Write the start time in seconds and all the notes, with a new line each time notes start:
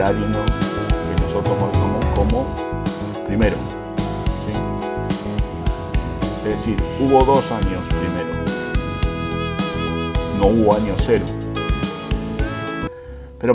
Already playing: G#2 G#3 B3 E4 F#4 G#4 B4
0.05 G#1 E4, closed hi-hat
0.33 B3 E4 F#4 G#4 B4, closed hi-hat
0.48 G#1, kick
0.61 B3 E4 F#4 G#4 C#5, muted fretless electric bass stroke, snare, closed hi-hat, tambourine
0.76 G#2
0.89 B3 E4 F#4 G#4 B4, kick, closed hi-hat
1.04 E2
1.17 E2 B3 E4 F#4 G#4 B4, kick, high tom
1.44 B3 E4 F#4 G#4 B4 G#5, mid tom
1.59 F#5, mid tom
1.72 F#1 B3 E4 F#4 G#4 B4 F#5, mid tom, tambourine
2.01 F#1 B3 E4 F#4 G#4 C#5 E5, floor tom
2.16 floor tom
2.29 G#1 G#2 G#3 E4 F#4 G#4 B4, kick, closed hi-hat
2.57 E4 F#4 G#4 B4, closed hi-hat
2.71 G#1
2.85 E4 F#4 G#4 B4, snare, closed hi-hat, tambourine
3.00 G#2
3.14 E4 F#4 G#4 C#5, closed hi-hat
3.28 G#1
3.42 B1 E4 F#4 G#4 B4, kick, closed hi-hat
3.69 E4 F#4 G#4 B4, closed hi-hat
3.97 G#1 E4 F#4 G#4 B4, snare, closed hi-hat, tambourine
4.25 F#1 E4 F#4 G#4 C#5, kick, open hi-hat
4.53 G#1 G#2 D#4 E4 F#4 G#4 B4, closed hi-hat
4.81 E4 F#4 G#4 B4, closed hi-hat
4.96 G#1
5.09 E4 F#4 G#4 B4, muted fretless electric bass stroke, snare, closed hi-hat, tambourine
5.25 G#2
5.37 E4 F#4 G#4 B4, kick, closed hi-hat
5.52 E2
5.65 E4 F#4 G#4 B4, kick, closed hi-hat
5.93 E2 E4 F#4 G#4 B4, kick, closed hi-hat
6.21 G#2 E4 F#4 G#4 C#5, snare, closed hi-hat, tambourine
6.49 G#1 E4 F#4 G#4 B4, open hi-hat
6.65 F#1
6.78 E1 E3 B3 E4 G#4 B4, kick, crash
6.92 closed hi-hat
7.06 B3 E4 G#4 B4, closed hi-hat
7.20 G#1, kick, closed hi-hat
7.34 B3 E4 G#4 B4, snare, tambourine
7.48 closed hi-hat
7.62 E1 B3 E4 G#4 B4, kick, closed hi-hat
7.76 closed hi-hat
7.90 E2 B3 E4 G#4 B4, kick, closed hi-hat
8.05 closed hi-hat
8.18 B3 E4 G#4 B4, closed hi-hat
8.32 E1, closed hi-hat
8.46 B3 E4 F#4 G#4 B4, snare, tambourine
8.61 closed hi-hat
8.74 F#1 B3 E4 G#4 B4, kick, closed hi-hat
8.89 closed hi-hat
9.02 E1 E3 B3 E4 G#4 B4, kick, closed hi-hat
9.17 closed hi-hat
9.30 E1 B3 E4 G#4 B4, closed hi-hat
9.45 closed hi-hat
9.59 B3 E4 G#4 B4, snare, tambourine
9.73 E1, closed hi-hat
9.86 E2 B3 E4 G#4 B4, closed hi-hat
10.01 closed hi-hat
10.14 E1 B3 E4 G#4 B4, kick, closed hi-hat
10.29 closed hi-hat
10.42 E1 B3 E4 G#4 C#5, kick, closed hi-hat
10.57 closed hi-hat
10.71 B3 E4 G#4 B4, snare, tambourine
10.85 G#1, closed hi-hat
10.98 A1 A2 E3 A3 C#4 E4 G#4 A4, kick, closed hi-hat
11.13 G#1, closed hi-hat
11.27 A1, closed hi-hat
11.41 closed hi-hat
11.55 C#4 E4 G#4 B4, closed hi-hat
11.69 C#2, kick, closed hi-hat
11.82 C#4 E4 G#4 A4, snare, tambourine
11.97 closed hi-hat
12.11 A1 C#4 E4 G#4 A4, kick, closed hi-hat
12.25 closed hi-hat
12.39 A2 C#4 E4 G#4 A4, kick, closed hi-hat
12.53 closed hi-hat
12.67 C#4 E4 G#4 A4, closed hi-hat
12.81 B1, closed hi-hat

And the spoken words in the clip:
año que nosotros marcamos como primero. ¿sí? Es decir, hubo dos años primero. No hubo año cero. Pero